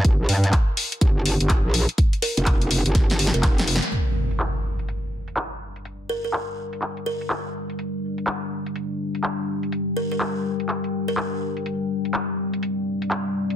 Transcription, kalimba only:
X:1
M:4/4
L:1/16
Q:"Swing 16ths" 1/4=124
K:Gm
V:1 name="Kalimba"
z16 | z2 B B z6 z B4- B | z16 | z2 B B z6 B6 |
z16 | z2 B B z6 z B4- B- | B z12 z3 |]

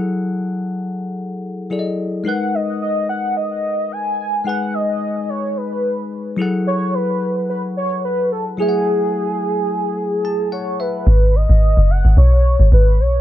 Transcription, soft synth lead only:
X:1
M:4/4
L:1/8
Q:"Swing 16ths" 1/4=109
K:G#phr
V:1 name="Soft synth lead"
z8 | f d d f d2 g2 | f d2 c B3 z | c B2 B c B A G- |
G6 c B- | B d2 f c2 B c |]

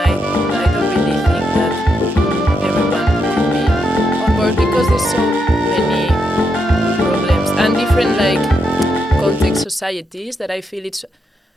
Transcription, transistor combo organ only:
X:1
M:4/4
L:1/8
Q:1/4=199
K:Gm
V:1 name="Transistor combo organ"
D D2 F2 G2 G | F A4 z D2 | D D2 F2 G2 G | F A4 z c2 |
c B2 B4- B | A3 F3 D2 | D D2 F2 G2 A | G A4 z3 |]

